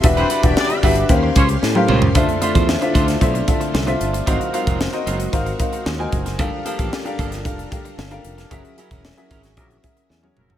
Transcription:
<<
  \new Staff \with { instrumentName = "Grand piano" } { \time 4/4 \key g \mixolydian \tempo 4 = 113 <d' fis' g' b' e''>8 r16 <d' fis' g' b' e''>8 r16 <d' fis' g' b' e''>8 <des' g' bes' c'' f''>4 r16 <des' g' bes' c'' f''>8 r16 | <d' f' a' c'' e''>8 <d' f' a' c'' e''>8 r16 <d' f' a' c'' e''>8 r16 <d' f' a' c'' e''>8 <d' f' a' c'' e''>8 r16 <d' f' a' c'' e''>8 r16 | <dis' fis' ais' bis' eis''>8 <dis' fis' ais' bis' eis''>8 r16 <dis' fis' ais' bis' dis''>8 r16 <dis' fis' ais' bis' eis''>8 <dis' fis' ais' bis' eis''>8 r16 <dis' fis' ais' bis' gis''>8 r16 | <d' g' a' bes' f''>8 <d' g' a' bes' f''>8 r16 <d' g' a' bes' f''>8 r16 <d' g' a' bes' f''>8 <d' g' a' bes' f''>8 r16 <d' g' a' bes' f''>8 r16 |
<cis' fis' gis' ais' e''>8 <cis' fis' gis' ais' e''>8 r16 <cis' fis' gis' ais' e''>8 r16 <cis' fis' gis' ais' e''>8 <cis' fis' gis' ais' e''>8 r16 <cis' fis' gis' ais' cis''>8 r16 | }
  \new Staff \with { instrumentName = "String machine" } { \time 4/4 \key g \mixolydian <g' d'' e'' b''>2 <des' g' f'' c'''>2 | <d a c' e' f'>1 | <gis fis'>1 | <g d' f' a' bes'>1 |
<fis cis' e' gis' ais'>1 | }
  \new Staff \with { instrumentName = "Horn section" } { \time 4/4 \key g \mixolydian r16 <c' c''>16 r16 <d' d''>16 <d' d''>8 r4 <des' des''>16 r4 r16 | r1 | r1 | r1 |
r2 <fis ais e' ais'>16 r4 r16 <fis ais e' ais'>8 | }
  \new Staff \with { instrumentName = "Clean electric guitar" } { \time 4/4 \key g \mixolydian r16 <g d' e' b'>16 <g d' e' b'>16 r8. <g d' e' b'>16 r8. <g des' f' c''>16 r8. <g des' f' c''>16 r16 | <a d' f' c''>16 r16 <a d' f' c''>16 <a d' f' c''>16 r8 <a d' f' c''>16 r2 r16 | <fis bis eis' ais'>16 r16 <fis bis eis' ais'>16 <fis bis eis' ais'>16 r8 <fis bis eis' ais'>16 r2 r16 | <f bes d' a'>16 r16 <f bes d' a'>16 <f bes d' a'>16 r8 <f bes d' a'>16 r2 r16 |
<fis cis' e' ais'>16 r16 <fis cis' e' ais'>16 <fis cis' e' ais'>16 r8 <fis cis' e' ais'>16 r2 r16 | }
  \new Staff \with { instrumentName = "Fingered electric bass" } { \clef bass \time 4/4 \key g \mixolydian e,,8 r16 e,,16 r8 g,,8 ees,8 des,8 a,8 des,8 | d,16 r8 e,8 r16 d,8 b,,8 r8 c,8 g,,8 | gis,,16 r8 eis,,8 r16 fis,,8 gis,,8 r8 dis,8 fis,,8 | g,,16 r8 a,,16 r8 g,,8 f,,8 r8 g,,8 f,,8 |
fis,,16 r8 e,,8 r16 gis,,8 ais,,8 r8 e,8 f,,8 | }
  \new DrumStaff \with { instrumentName = "Drums" } \drummode { \time 4/4 <hh bd>16 hh16 hh16 <hh bd>16 sn16 hh16 <hho bd>16 hh16 <hh bd>8 <hh bd>16 hh16 sn16 tommh16 toml16 tomfh16 | <hh bd>16 hh16 hh16 <hh bd>16 sn16 hh16 <hh bd>16 <hh sn>16 <hh bd>16 hh16 <hh bd>16 hh16 sn16 hh16 hh16 hh16 | <hh bd>16 hh16 hh16 <hh bd>16 sn16 hh16 hh16 hh16 <hh bd>16 hh16 <hh bd>16 hh16 sn8 <hh bd>16 <hh sn>16 | <hh bd>8 hh16 <hh bd>16 sn16 hh16 <hh bd>16 <hh sn>16 <hh bd>16 hh16 <hh bd>16 hh16 sn16 hh16 hh16 <hh sn>16 |
<hh bd>16 hh16 hh16 <hh bd>16 sn16 hh16 <hh bd>16 <hh sn>16 <hh bd>16 hh16 <hh bd>16 hh16 sn16 tommh16 toml16 tomfh16 | }
>>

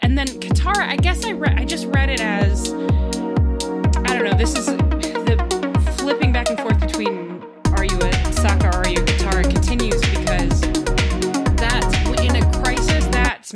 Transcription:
<<
  \new Staff \with { instrumentName = "Synth arpeggio sound" } { \time 4/4 \key ees \minor \tempo 4 = 126 r1 | r1 | ees'16 ees'16 ges'16 bes'16 ges''16 ees'16 ees''16 des'16 ees'16 ees'16 ees'16 bes'16 bes'16 f'16 ges'16 des'16 | ees'16 ees'16 ges'16 bes'16 ges''16 ees'16 ees''16 des'16 ees'16 ees'16 ees'16 bes'16 r4 |
ees'16 ees'16 ges'16 bes'16 ges''16 ees'16 ees''16 des'16 ees'16 ees'16 ees'16 bes'16 bes'16 f'16 ges'16 des'16 | ees'16 ees'16 ges'16 bes'16 ges''16 ees'16 ees''16 des'16 ees'16 ees'16 ees'16 bes'16 bes'16 f'16 ges'16 des'16 | ees'16 ees'16 ges'16 bes'16 ges''16 ees'16 ees''16 des'16 ees'16 ees'16 ees'16 bes'16 bes'16 f'16 ges'16 des'16 | }
  \new Staff \with { instrumentName = "Analog synth pad" } { \time 4/4 \key ees \minor <ges bes des' ees' bes'>1~ | <ges bes des' ees' bes'>1~ | <ges bes des' ees' bes'>1~ | <ges bes des' ees' bes'>2. r4 |
<des ges bes ees' ges'>1~ | <des ges bes ees' ges'>1~ | <des ges bes ees' ges'>1 | }
  \new Staff \with { instrumentName = "Analog synth bass" } { \clef bass \time 4/4 \key ees \minor r1 | r1 | r1 | r1 |
ees,,8. ees,,8. ees,8. ees,,8 ees,,16 r16 bes,,8. | ees,,8. ees,,16 r8 ees,,8. ees,,16 r16 ees,,16 r16 bes,,16 r8 | ees,,8. ees,,8. ees,8. ees,,8 ees,,16 r16 bes,,8. | }
  \new DrumStaff \with { instrumentName = "Drums" } \drummode { \time 4/4 bd8 hho8 bd8 hho8 bd8 hho8 bd8 hho8 | bd8 hho8 bd8 hho8 bd8 hho8 bd8 hho8 | bd8 hho8 bd8 hho8 bd8 hho8 bd8 hho8 | bd8 hho8 bd8 hho8 bd8 hho8 r4 |
<hh bd ss>16 hh16 hho16 hh16 <hc hh bd ss>16 hh16 hho16 <hh ss>16 <hh bd>16 hh16 hho16 <hh ss>16 <hc hh bd>16 hh16 <hho ss>16 hh16 | <hh bd>16 hh16 <hho ss>16 hh16 <hc hh bd>16 <hh ss>16 hho16 hh16 <hh bd>16 <hc hh ss>16 hho16 hh16 <hc hh bd ss>16 hh16 hho16 hh16 | <hh bd ss>16 hh16 hho16 <hh ss>16 <hc hh bd>16 hh16 hho16 <hh ss>16 <hh bd>16 hh16 <hho ss>16 hh16 <hc hh bd>16 hh16 <hho ss>16 hh16 | }
>>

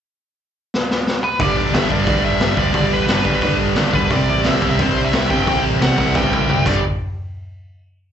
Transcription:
<<
  \new Staff \with { instrumentName = "Lead electric guitar" } { \time 4/4 \key g \major \tempo 4 = 177 r2. r8 b'8 | d''8 d''8 e''8 d''4 e''4 d''8~ | d''8 b'2 r4 b'8 | d''8 d''8 \tuplet 3/2 { e''4 e''8 } c''8. e''8. g''8~ |
g''8 r8 fis''4 g''4. d''8 | r1 | }
  \new Staff \with { instrumentName = "Distorted electric guitar" } { \clef bass \time 4/4 \key g \major r1 | <g, d g b d'>4 <g, d g b d'>8 <g, d g b d'>8 <g, d g b d'>4 <g, d g b d'>8 <g, d g b d'>8 | <g, d g b d'>4 <g, d g b d'>8 <g, d g b d'>8 <g, d g b d'>4 <g, d g b d'>8 <g, d g b d'>8 | <c g c' e'>4 <c g c' e'>8 <c g c' e'>8 <c g c' e'>4 <c g c' e'>8 <c g c' e'>8 |
<c g c' e'>4 <c g c' e'>8 <c g c' e'>8 <c g c' e'>4 <c g c' e'>8 <g, d g b d' g'>8 | r1 | }
  \new Staff \with { instrumentName = "Distorted electric guitar" } { \clef bass \time 4/4 \key g \major r1 | <g, d g>4 <g, d g>8 <g, d g>8 <g, d g>4 <g, d g>8 <g, d g>8 | <g, d g>4 <g, d g>8 <g, d g>8 <g, d g>4 <g, d g>8 <g, d g>8 | <c g c'>4 <c g c'>8 <c g c'>8 <c g c'>4 <c g c'>8 <c g c'>8 |
<c g c'>4 <c g c'>8 <c g c'>8 <c g c'>4 <c g c'>8 <g, d g>8 | r1 | }
  \new Staff \with { instrumentName = "Picked electric bass" } { \clef bass \time 4/4 \key g \major r1 | g,,8 e,,8 g,,8 g,,8 d,8 g,,8 g,,8 d,8 | g,,8 e,,8 g,,8 g,,8 d,8 g,,8 g,,8 d,8 | c,8 a,,8 c,8 c,8 g,8 c,8 c,8 g,8 |
c,8 a,,8 c,8 c,8 g,8 c,8 c,8 g,,8 | r1 | }
  \new DrumStaff \with { instrumentName = "Drums" } \drummode { \time 4/4 r4 r4 sn8 sn8 sn4 | <hho bd>4 <hho sn>8 bd8 <hho bd>4 <hho sn>8 bd8 | <hho bd>4 <hho sn>8 bd8 <hho bd>4 <hho sn>8 bd8 | <hho bd>4 <hho sn>8 bd8 <hho bd>4 <hho sn>8 bd8 |
<hho bd>4 <hho sn>8 bd8 <bd sn>8 tommh8 toml8 <cymc bd>8 | r4 r4 r4 r4 | }
>>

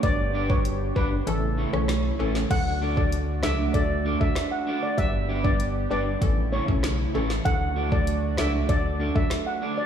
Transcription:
<<
  \new Staff \with { instrumentName = "Steel pan" } { \time 4/4 \key d \major \tempo 4 = 97 d''8 r16 cis''16 r8 b'16 r16 a'16 r8 cis''16 r4 | fis''16 r8 d''16 r8 e''16 r16 d''16 r8 e''16 r16 fis''16 r16 d''16 | e''8 r16 d''16 r8 d''16 r8. cis''16 r4 r16 | fis''16 r8 d''16 r8 e''16 r16 d''16 r8 e''16 r16 fis''16 r16 d''16 | }
  \new Staff \with { instrumentName = "Clean electric guitar" } { \time 4/4 \key d \major r8 <d' g' b' d''>8 r8 <d' g' b' d''>8 r8 <cis' e' a' cis''>8 r8 <cis' e' a' cis''>8 | r8 <d' fis' a' d''>8 r8 <d' fis' a' d''>8 r8 <d' fis' a' d''>8 r8 <d' fis' a' d''>8 | r8 <d' g' b' d''>8 r8 <d' g' b' d''>8 r8 <cis' e' a' cis''>8 r8 <cis' e' a' cis''>8 | r8 <d' fis' a' d''>8 r8 <d' fis' a' d''>8 r8 <d' fis' a' d''>8 r8 <d' fis' a' d''>8 | }
  \new Staff \with { instrumentName = "Analog synth pad" } { \time 4/4 \key d \major << { <b g'>2 <a e'>2 | <a fis'>1 | <b g'>2 <a e'>2 | <a fis'>1 | } \\ { d'2 cis2 | d'1~ | d'2 cis2 | d'1 | } >> }
  \new Staff \with { instrumentName = "Synth pluck" } { \time 4/4 \key d \major <g d' b'>8. <g d' b'>16 r8 <g d' b'>16 r16 <e cis' a'>16 r8 <e cis' a'>16 r8 <e cis' a'>16 r16 | <fis d' a'>16 r8 <fis d' a'>16 r8 <fis d' a'>16 r16 <fis d' a'>16 r8 <fis d' a'>16 r4 | <g d' b'>8. <g d' b'>16 r8 <g d' b'>16 r16 <e cis' a'>16 r8 <e cis' a'>16 r8 <e cis' a'>16 r16 | <fis d' a'>16 r8 <fis d' a'>16 r8 <fis d' a'>16 r16 <fis d' a'>16 r8 <fis d' a'>16 r4 | }
  \new Staff \with { instrumentName = "Sub bass" } { \clef bass \time 4/4 \key d \major g,,4. g,,8 a,,8. b,,8. a,,8 | d,4. cis,8 d,8. d,16 r4 | g,,4. g,,8 a,,8. b,,8. a,,8 | d,4. cis,8 d,8. d,16 r4 | }
  \new DrumStaff \with { instrumentName = "Drums" } \drummode { \time 4/4 <hh bd>8. bd16 hh8 bd8 hh8. ss16 <hh ss sn>8. sn16 | <cymc hh bd>8. bd16 hh8 <ss sn>8 <hh bd>8. bd16 <hh ss sn>4 | <hh bd>8. bd16 hh4 <hh bd>8. bd16 <hh ss sn>8. sn16 | <hh bd>8. bd16 hh8 <ss sn>8 <hh bd>8. bd16 <hh ss sn>4 | }
>>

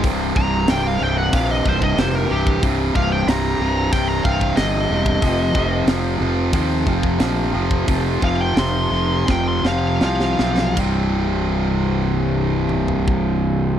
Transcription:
<<
  \new Staff \with { instrumentName = "Lead electric guitar" } { \time 4/4 \key c \minor \tempo 4 = 91 r8 bes''8 g''16 f''16 g''16 fis''16 f''16 ees''16 c''16 ees''16 c''16 bes'16 g'8 | r8 f''16 g''16 bes''4 g''16 bes''16 f''8 ees''4~ | ees''4 r2. | r8 f''16 g''16 c'''4 g''16 c'''16 f''8 f''4 |
r1 | }
  \new Staff \with { instrumentName = "Distorted electric guitar" } { \clef bass \time 4/4 \key c \minor <c, g, c>8 <c, g, c>8 <c, g, c>8 <c, g, c>8 <c, g, c>8 <c, g, c>8 <c, g, c>8 <c, g, c>8 | <c, g, c>8 <c, g, c>8 <c, g, c>8 <c, g, c>8 <c, g, c>8 <c, g, c>8 <c, g, c>8 <c, g, c>8 | <f, c f>8 <f, c f>8 <f, c f>8 <f, c f>8 <f, c f>8 <f, c f>8 <f, c f>8 <f, c f>8 | <f, c f>8 <f, c f>8 <f, c f>8 <f, c f>8 <f, c f>8 <f, c f>8 <f, c f>8 <f, c f>8 |
<c, g, c>1 | }
  \new Staff \with { instrumentName = "Fingered electric bass" } { \clef bass \time 4/4 \key c \minor c,,8 c,,8 c,,8 c,,8 bes,,8 c,,8 f,,8 c,,8 | c,,8 c,,8 c,,8 c,,8 c,,8 c,,8 g,,8 e,,8 | f,,8 f,,8 f,,8 f,,8 ees,8 f,,8 bes,,8 f,,8 | f,,8 f,,8 f,,8 f,,8 f,,8 f,,8 c,8 b,,8 |
c,,1 | }
  \new DrumStaff \with { instrumentName = "Drums" } \drummode { \time 4/4 <hho bd>8 bd8 <hho sn>4 <hho bd>8 bd16 bd16 <hho sn>8. bd16 | <hho bd>8 bd8 <hho sn>4 <hho bd>8 bd16 bd16 <hho sn>8. bd16 | <hho bd>8 bd8 <hho sn>4 <hho bd>8 bd16 bd16 <hho sn>8. bd16 | <hho bd>8 bd8 <hho sn>4 <bd sn>8 sn8 sn16 sn16 sn16 sn16 |
<cymc bd>4 r4 r8 toml16 tomfh16 bd4 | }
>>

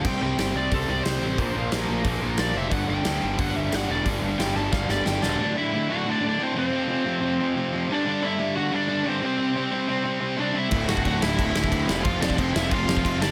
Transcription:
<<
  \new Staff \with { instrumentName = "Overdriven electric guitar" } { \time 4/4 \key g \major \tempo 4 = 180 << { g''8 g''8 g''8 d''8 a'8 d''8 c''4~ | c''4 r2 d''8 e''8 | fis''8 g''4. fis''8 e''8 fis''8 d''8 | r4 g''8 a''8 f''8 d''8 g''8 fis''8 |
r1 | r1 | r1 | r1 |
r1 | r1 | } \\ { r1 | r1 | r1 | r2. r8 <d' d''>8~ |
<d' d''>8 <e' e''>4 <fis' fis''>8 <d' d''>8 <d' d''>8 <c' c''>8 <c' c''>8~ | <c' c''>2.~ <c' c''>8 <d' d''>8~ | <d' d''>8 <e' e''>4 <fis' fis''>8 <d' d''>4 <c' c''>8 <c' c''>8~ | <c' c''>2. <d' d''>8 <e' e''>8~ |
<e' e''>8 <fis' fis''>8 <fis' fis''>8 <e' e''>2~ <e' e''>8 | <f' f''>8 <d' d''>8 <c' c''>8 <e' e''>8 <f' f''>4. <d' d''>8 | } >> }
  \new Staff \with { instrumentName = "Distorted electric guitar" } { \clef bass \time 4/4 \key g \major <c g c'>8 <c g c'>8 <c g c'>8 <c g c'>8 <c g c'>8 <c g c'>8 <c g c'>8 <c g c'>8 | <bes, f bes>8 <bes, f bes>8 <bes, f bes>8 <bes, f bes>8 <bes, f bes>8 <bes, f bes>8 <bes, f bes>8 <bes, f bes>8 | <g, d g>8 <g, d g>8 <g, d g>8 <g, d g>8 <g, d g>8 <g, d g>8 <g, d g>8 <g, d g>8 | <g, d g>8 <g, d g>8 <g, d g>8 <g, d g>8 <g, d g>8 <g, d g>8 <g, d g>8 <g, d g>8 |
<d, a, d>8 <d, a, d>8 <d, a, d>8 <d, a, d>8 <d, a, d>8 <d, a, d>8 <d, a, d>8 <f, c f>8 | <f, c f>8 <f, c f>8 <f, c f>8 <f, c f>8 <f, c f>8 <f, c f>8 <f, c f>8 <g, d g>8 | <g, d g>8 <g, d g>8 <g, d g>8 <g, d g>8 <g, d g>8 <g, d g>8 <g, d g>8 <c g c'>8 | <c g c'>8 <c g c'>8 <c g c'>8 <c g c'>8 <c g c'>8 <c g c'>8 <c g c'>8 <c g c'>8 |
<d, a, d>8 <d, a, d>8 <d, a, d>8 <d, a, d>8 <d, a, d>8 <d, a, d>8 <d, a, d>8 <f, c f>8 | <f, c f>8 <f, c f>8 <f, c f>8 <f, c f>8 <f, c f>8 <f, c f>8 <f, c f>8 <g, d g>8 | }
  \new Staff \with { instrumentName = "Distorted electric guitar" } { \clef bass \time 4/4 \key g \major <c g c'>8 <c g c'>8 <c g c'>8 <c g c'>8 <c g c'>8 <c g c'>8 <c g c'>8 <c g c'>8 | <bes, f bes>8 <bes, f bes>8 <bes, f bes>8 <bes, f bes>8 <bes, f bes>8 <bes, f bes>8 <bes, f bes>8 <bes, f bes>8 | <g, d g>8 <g, d g>8 <g, d g>8 <g, d g>8 <g, d g>8 <g, d g>8 <g, d g>8 <g, d g>8 | <g, d g>8 <g, d g>8 <g, d g>8 <g, d g>8 <g, d g>8 <g, d g>8 <g, d g>8 <g, d g>8 |
r1 | r1 | r1 | r1 |
<d, a, d>8 <d, a, d>8 <d, a, d>8 <d, a, d>8 <d, a, d>8 <d, a, d>8 <d, a, d>8 <f, c f>8 | <f, c f>8 <f, c f>8 <f, c f>8 <f, c f>8 <f, c f>8 <f, c f>8 <f, c f>8 <g, d g>8 | }
  \new Staff \with { instrumentName = "Picked electric bass" } { \clef bass \time 4/4 \key g \major c,8 c,8 g,,8 c,8 c,8 c,8 c,8 a,,8 | bes,,8 bes,,8 bes,,8 bes,,8 bes,,8 bes,,8 bes,,8 f,,8 | g,,8 g,,8 d,8 g,,8 g,,8 g,,8 g,,8 e,,8 | g,,8 g,,8 g,,8 g,,8 g,,8 g,,8 g,,8 e,,8 |
r1 | r1 | r1 | r1 |
d,,8 d,,8 d,,8 d,,8 d,,8 d,,8 d,8 f,,8 | f,,8 f,,8 f,,8 f,,8 f,,8 f,,8 f,,8 g,,8 | }
  \new DrumStaff \with { instrumentName = "Drums" } \drummode { \time 4/4 <cymc bd>4 <hho sn>4 <hho bd>4 <hho sn>4 | <hho bd>4 <hho sn>4 <hho bd>4 <hho sn>4 | <hho bd>4 <hho sn>4 <hho bd>4 <hho sn>4 | <hho bd>4 <hho sn>4 <bd sn>8 sn8 sn8 sn8 |
r4 r4 r4 r4 | r4 r4 r4 r4 | r4 r4 r4 r4 | r4 r4 r4 r4 |
<cymc bd>8 sn16 bd16 <cymc bd>8 sn8 <cymc bd>8 sn16 bd16 <cymc bd>8 sn8 | <cymc bd>8 sn16 bd16 <cymc bd>8 sn8 <cymc bd>8 sn16 bd16 <cymc bd>8 sn8 | }
>>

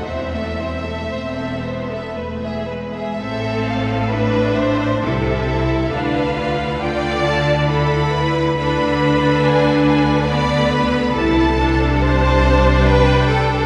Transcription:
<<
  \new Staff \with { instrumentName = "Violin section" } { \time 3/4 \key a \minor \tempo 4 = 68 e''2~ e''8 r8 | e''8 f''8 e''4 e''4 | f''4 g''8 a''8 b''4 | b''4 gis''8 gis''8 b''4 |
a''4 a''4 g''4 | }
  \new Staff \with { instrumentName = "Violin section" } { \time 3/4 \key a \minor c''16 <a' e''>16 c''16 <a' e''>16 c''16 <a' e''>16 c''16 <a' e''>16 b'16 <gis' e''>16 b'16 <gis' e''>16 | a'4 b'8 c''8 a'4 | b'4 d''4 a'8 b'8 | b'2 d''8 b'8 |
a'4 c''4 b'8 a'8 | }
  \new Staff \with { instrumentName = "Viola section" } { \time 3/4 \key a \minor <c' e'>16 <a c'>16 <c' e'>16 <a c'>16 c'8 b8 a8 gis8 | c'4 d'4 e'8 e'8 | d'8 f'8 f'4 e'4 | d'2 b4 |
e'8 d'2~ d'8 | }
  \new Staff \with { instrumentName = "Cello section" } { \clef bass \time 3/4 \key a \minor e,4 e,4 e,4 | a,2 c4 | d2. | d2. |
c2. | }
  \new Staff \with { instrumentName = "Double bass section" } { \clef bass \time 3/4 \key a \minor e,,4 e,,4 e,,4 | a,,2 c,4 | d,2. | d,2. |
c,2. | }
>>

